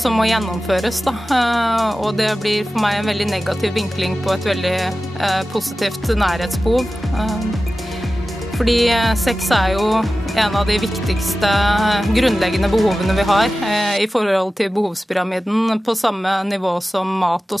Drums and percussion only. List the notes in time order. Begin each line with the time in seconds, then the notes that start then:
0.04 closed hi-hat
0.29 open hi-hat
0.42 closed hi-hat
0.54 closed hi-hat
0.79 open hi-hat
0.92 closed hi-hat
1.04 closed hi-hat
1.28 open hi-hat
1.41 closed hi-hat
1.53 closed hi-hat
1.78 open hi-hat
1.91 closed hi-hat
2.03 closed hi-hat
2.28 open hi-hat
2.41 closed hi-hat
2.53 closed hi-hat
2.78 open hi-hat
2.91 closed hi-hat
3.03 closed hi-hat
3.28 open hi-hat
3.41 closed hi-hat
3.53 closed hi-hat
3.78 open hi-hat
3.91 closed hi-hat
4.03 closed hi-hat
4.28 open hi-hat
4.41 closed hi-hat
4.53 closed hi-hat
4.78 open hi-hat
4.91 closed hi-hat
5.03 closed hi-hat
5.28 open hi-hat
5.42 closed hi-hat
5.54 closed hi-hat
5.79 open hi-hat
5.91 closed hi-hat
6.03 kick, snare, closed hi-hat
6.29 open hi-hat, claves
6.42 closed hi-hat
6.54 kick, snare, closed hi-hat
6.79 open hi-hat, claves
6.92 closed hi-hat
7.04 kick, snare, closed hi-hat
7.17 claves
7.29 open hi-hat
7.42 closed hi-hat
7.54 kick, snare, closed hi-hat
7.67 claves
7.79 open hi-hat
7.92 closed hi-hat
8.04 kick, snare, closed hi-hat, claves
8.29 open hi-hat
8.42 closed hi-hat
8.54 kick, snare, closed hi-hat, claves
8.78 open hi-hat
8.91 closed hi-hat, claves
9.03 kick, snare, closed hi-hat
9.29 open hi-hat
9.41 closed hi-hat, claves
9.54 kick, snare, closed hi-hat
9.79 open hi-hat, claves
9.92 closed hi-hat
10.04 kick, snare, closed hi-hat
10.29 snare, open hi-hat, claves
10.42 closed hi-hat
10.54 kick, snare, closed hi-hat
10.66 claves
10.79 snare, open hi-hat
10.91 closed hi-hat
11.03 kick, snare, closed hi-hat
11.16 claves
11.28 snare, open hi-hat
11.41 closed hi-hat
11.54 kick, snare, closed hi-hat, claves
11.78 snare, open hi-hat
11.91 closed hi-hat
12.03 kick, snare, closed hi-hat, claves
12.16 snare
12.28 snare, open hi-hat
12.41 snare, closed hi-hat, claves
12.54 kick, snare, closed hi-hat
12.66 snare
12.79 snare, open hi-hat
12.91 snare, closed hi-hat, claves
13.04 kick, snare, closed hi-hat
13.10 snare
13.16 snare
13.22 snare
13.29 snare, open hi-hat, claves
13.35 snare
13.41 snare, closed hi-hat
13.47 snare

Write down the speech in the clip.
som må gjennomføres. Da. Eh, Og det blir for meg en veldig negativ vinkling på et veldig eh, positivt nærhetsbehov. Eh, Fordi eh, sex er jo en av de viktigste grunnleggende behovene vi har eh, i forhold til behovspyramiden, på samme nivå som mat og